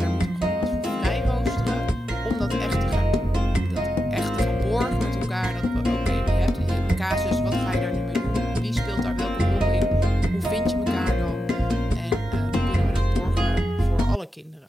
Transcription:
Already playing: F2
0.00 D#3 G#3 C4 F4 C5, high bongo, high conga, maracas
0.20 F3, muted nylon-string guitar stroke, high bongo, high conga, low conga, claves, maracas
0.41 F2 G#3 C4 D#4 F4, high conga, low conga, maracas
0.63 high bongo, low bongo, high conga, maracas
0.72 F2
0.84 D#3 G#3 C4 F4, high bongo, maracas
1.04 A#1 F3 A#3 C#4 F4 C5, high bongo, high conga, claves, maracas
1.25 A#1, high bongo, high conga, maracas
1.46 F4, high bongo, high conga, claves, maracas
1.57 A#1
1.67 A#3 C#4 F4 C5, high bongo, high conga, maracas
1.88 A#2, muted nylon-string guitar stroke, high bongo, high conga, maracas
2.08 A#1 C#4 F4 A#4 C5, high conga, claves, maracas
2.30 high bongo, low bongo, high conga, maracas
2.40 A#1
2.50 A#3 C4 C#4 F4 C5, high bongo, maracas
2.71 F1 C3 D#3 G#3 C4 F4, high bongo, high conga, claves, maracas
2.92 F1 D#4, high bongo, high conga, maracas
3.13 high bongo, high conga, maracas
3.24 F1
3.34 D#3 G#3 C4 F4 C5, high bongo, high conga, maracas
3.54 F2, muted nylon-string guitar stroke, high bongo, high conga, low conga, claves, maracas
3.76 F1 G#3 C4 D#4 F4, high conga, maracas
3.97 high bongo, low bongo, high conga, maracas
4.06 G#1
4.17 D#3 G#3 C4 F4, high bongo, maracas
4.38 A#1 F3 A#3 C#4 F4 C5, high bongo, high conga, claves, maracas
4.59 A#1, high bongo, high conga, maracas
4.80 F4, high bongo, high conga, claves, maracas
4.91 A#1
5.01 A#3 C#4 F4 C5, high bongo, high conga, maracas
5.21 A#2, muted nylon-string guitar stroke, high bongo, high conga, maracas
5.43 A#1 C#4 F4 A#4 C5, high conga, claves, maracas
5.63 high bongo, low bongo, high conga, maracas
5.74 A#1
5.85 A#3 C4 C#4 F4 C5, high bongo, high conga, maracas
6.06 F1 C3 D#3 G#3 C4 F4, high bongo, high conga, claves, maracas
6.26 F1 D#4, high bongo, high conga, maracas
6.48 high bongo, high conga, maracas
6.58 F1
6.68 D#3 G#3 C4 F4 C5, high bongo, high conga, maracas
6.89 F2, muted nylon-string guitar stroke, high bongo, high conga, low conga, claves, maracas
7.10 F1 G#3 C4 D#4 F4, high conga, maracas
7.31 high bongo, low bongo, high conga, maracas
7.43 A1
7.51 D#3 G#3 C4 F4, high bongo, high conga, maracas
7.72 A#1 F3 A#3 C#4 F4 C5, high bongo, high conga, claves, maracas
7.93 A#1, high bongo, high conga, maracas
8.15 F4, high bongo, high conga, claves, maracas
8.24 A#1
8.34 A#3 C#4 F4 C5, high bongo, high conga, maracas
8.55 A#2, muted nylon-string guitar stroke, high bongo, high conga, maracas
8.76 A#1 C#4 F4 A#4 C5, high conga, claves, maracas
8.97 high bongo, low bongo, high conga, maracas
9.07 G1
9.18 A#3 C4 C#4 F4 C5, high bongo, high conga, maracas
9.38 F1 C3 D#3 G#3 C4 F4, high bongo, high conga, claves, maracas
9.61 F1 D#4, high bongo, high conga, maracas
9.81 high bongo, high conga, maracas
9.91 F1
10.02 D#3 G#3 C4 F4 C5, high bongo, high conga, maracas
10.22 F2, muted nylon-string guitar stroke, high bongo, high conga, low conga, claves, maracas
10.43 F1 G#3 C4 D#4 F4, high conga, low conga, maracas
10.65 high bongo, low bongo, high conga, maracas
10.75 F2
10.86 D#3 G#3 C4 F4, high bongo, high conga, maracas
11.06 A#1 F3 A#3 C#4 F4 C5, high bongo, high conga, claves, maracas
11.28 A#1, high bongo, high conga, maracas
11.49 F4, high bongo, high conga, claves, maracas
11.59 A#1
11.70 A#3 C#4 F4 C5, high bongo, high conga, maracas
11.90 A#2, muted nylon-string guitar stroke, high bongo, high conga, maracas
12.11 G#1 C#4 F4 A#4 C5, high bongo, high conga, claves, maracas
12.33 G1, high bongo, high conga, maracas
12.53 F1 A#3 C4 C#4 F4 C5, low bongo, high conga, maracas
12.74 F1 C3 D#3 G#3 C4 F4, high bongo, high conga, claves, maracas
12.94 F1 C5, high conga, maracas
13.15 high bongo, high conga, maracas
13.25 F1
13.36 D#3 G#3 C4 F4 G#4, maracas
13.57 F2, muted nylon-string guitar stroke, high bongo, high conga, low conga, claves, maracas
13.78 F1 G#3 C4 F4, high conga, maracas
13.99 A#4, high bongo, low bongo, high conga, maracas
14.10 G#1

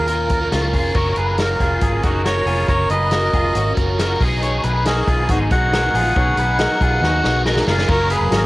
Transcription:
Already playing: D#2 A#4
0.08 A#3 C#4 F4 A#4, closed hi-hat
0.29 kick, closed hi-hat
0.41 C#3 A#3 C#4 F4 A#4
0.52 C#2 C#4 F4, snare, closed hi-hat
0.63 C#4 F4 A#4
0.73 F1 F4 G#4, kick, open hi-hat
0.95 F#1 F#3 C#4 F4 A#4 C#5, kick, crash
1.16 F#1 G#4 B4, closed hi-hat
1.27 C#4 F4 A#4
1.38 F#3 C#4 F4 F#4 A#4, snare, closed hi-hat
1.60 F1 F4 G#4, kick, closed hi-hat
1.81 G#1 F4 G#4, kick, closed hi-hat
2.02 F#1 F#3 C#4 D#4 F4 F#4 A#4, kick, closed hi-hat
2.25 F#3 C#4 F4 F#4 A#4 C#5, snare, closed hi-hat
2.45 F1 F#3 C#4 F4 G#4 A#4, open hi-hat
2.67 F#1 F#3 C#4 F4 A#4 C#5, kick, closed hi-hat
2.90 F#1 G#4 B4 D#5, closed hi-hat
3.00 C#4 F4 A#4
3.11 F#3 C#4 F4 F#4 A#4, snare, closed hi-hat
3.33 F1 F4 G#4, kick, closed hi-hat
3.55 G#1 C#4 F#4, closed hi-hat
3.75 F#1 F#3 C#4 F4 A#4, kick, closed hi-hat
3.98 F#3 C#4 F4 F#4 A#4, snare, closed hi-hat
4.19 B1 F#3 B3 D#4 G#4, kick, open hi-hat
4.41 B2 D#3 F#3 B3 D#4 G#4 B4 C#5, closed hi-hat
4.63 B1 G#4 B4, closed hi-hat
4.74 F#3 B3 D#4 G#4
4.85 F#3 B3 D#4 F#4 G#4 A#4, snare, closed hi-hat
5.07 B1 F4 G#4, kick, closed hi-hat
5.29 G#1 D#4 F#4 G#4 B4, kick, closed hi-hat
5.50 B1 F#3 B3 D#4 F#4 G#4 F#5, kick, closed hi-hat
5.71 F#3 B3 D#4 F#4 G#4 A#4 B4, snare, closed hi-hat
5.93 A#1 F#3 B3 D#4 F4 G#4, open hi-hat
6.15 B1 B2 D#3 F#3 B3 D#4 G#4 B4 C#5, kick, closed hi-hat
6.37 B1 G#4 B4, closed hi-hat
6.47 F#3 B3 D#4 G#4
6.57 F#3 B3 D#4 F#4 G#4 A#4, snare, closed hi-hat
6.81 B1 F4 G#4 B5, kick, closed hi-hat
7.01 D#2 D#4 F#4 G#4 B4 G#5, snare
7.23 B1 F#3 B3 D#4 G#4, snare
7.45 F#3 B3 D#4 F#4 G#4 A#4 F5, snare
7.57 snare
7.66 F#1 F#3 C#4 F4 F#4 G#4 A#4, snare
7.78 snare
7.88 F#1 F#3 A#3 C#4 F4 F#4 A#4 C#5, kick, crash
8.10 G#4 B4, closed hi-hat
8.20 F1
8.31 G#1 F4 F#4 A#4, snare, closed hi-hat

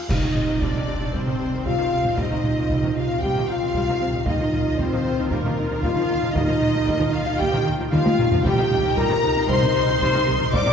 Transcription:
0.08 C2 C3 G3 C4 D#4 D#5, concert bass drum, taiko, crash, impact
0.22 C3 D#3, taiko low-mid
0.35 C2 C3, taiko low-mid
0.48 C3 D#3
0.60 C2 C3 G3 D4 D5, taiko
0.74 C3 D#3, taiko low-mid
0.87 C2 C3
1.00 C3 D#3
1.13 C2 C3 G3 C4 C5, taiko
1.27 C3 D#3, taiko low-mid
1.39 C2 C3
1.53 C3 D#3
1.65 C2 C3 G3 F4 F5, taiko
1.78 C3 D#3
1.92 C2 C3
2.04 C3 D#3, taiko low-mid
2.16 C2 C3 G3 D#4 D#5, taiko
2.31 C3 D#3, taiko low-mid
2.43 C2 C3, taiko low-mid
2.58 C3 D#3
2.70 C2 C3 G3, taiko
2.83 C3 D#3, taiko low-mid
2.95 C2 C3 F4 F5
3.11 C3 D#3
3.20 C2 C3 G3 G4 G5, taiko
3.35 C3 D#3, taiko low-mid
3.47 C2 C3 F4 F5
3.62 C3 D#3
3.74 C2 C3 G3, taiko
3.88 C3 D#3
4.01 C2 C3
4.13 C3 D#3, taiko low-mid
4.26 D#2 D#3 G3 D#4 F4 D#5, taiko
4.39 D#3 F3, taiko low-mid
4.53 D#2 D#3, taiko low-mid
4.67 D#3 F3
4.77 D#2 D#3 C4 C5, taiko
4.81 G3
4.92 D#3 F3, taiko low-mid
5.04 D#2 D#3
5.18 D#3 F3
5.29 D#2 D#3 G3 A#3 A#4, taiko
5.44 D#3 F3, taiko low-mid
5.56 D#2 D#3
5.71 D#3 F3
5.81 D#2 D#3 G3 F4 F5, taiko
5.96 D#3 F3
6.08 D#2 D#3
6.22 D#3 F3, taiko low-mid
6.33 D#2 D#3 D#4 D#5, taiko
6.37 G3
6.47 D#3 F3, taiko low-mid
6.61 D#2 D#3, taiko low-mid
6.74 D#3 F3
6.86 D#2 D#3 G3, taiko
6.98 D#3 F3, taiko low-mid
7.11 D#2 D#3 F4 F5
7.25 D#3 F3
7.38 D#2 D#3 G3 G4 G5, taiko
7.52 D#3 F3, taiko low-mid
7.65 D#2 D#3
7.79 D#3 F3
7.91 D#2 D#3 G3 F4 F5, taiko mid
8.05 D#3 F3, taiko high
8.18 D#2 D#3, taiko low-mid
8.32 D#3 F3, taiko low
8.44 C2 C3 G3 D#4 G4 G5, taiko
8.58 C3 D#3, taiko low-mid
8.70 C2 C3, taiko low-mid
8.84 C3 D#3
8.96 C2 C3 G3 A#4 A#5, taiko
9.10 C3 D#3, taiko low-mid
9.22 C2 C3
9.35 C3 D#3
9.47 C2 C3 G3 C5 C6, taiko
9.60 C3 D#3, taiko low-mid
9.73 C2 C3
9.88 C3 D#3
10.00 C2 C3 G3, taiko
10.13 C3 D#3
10.26 C2 C3
10.39 C3 D#3, taiko low-mid
10.51 C2 C3 G3 D5 D6, taiko
10.66 C3 D#3, taiko low-mid

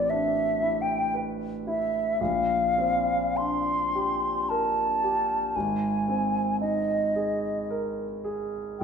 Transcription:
Already playing: A1 C4 D5
0.10 D4 E5
0.63 E4
0.82 G5
1.14 B4
1.67 E4 E5
2.21 A#1 F5
2.78 C4
3.37 D4 C6
3.95 G4
4.49 A#4 A5
5.03 G4
5.56 G#1 G#5
6.08 C4
6.61 D#4 D#5
7.16 G#4
7.70 A#4
8.24 G#4
8.80 G5

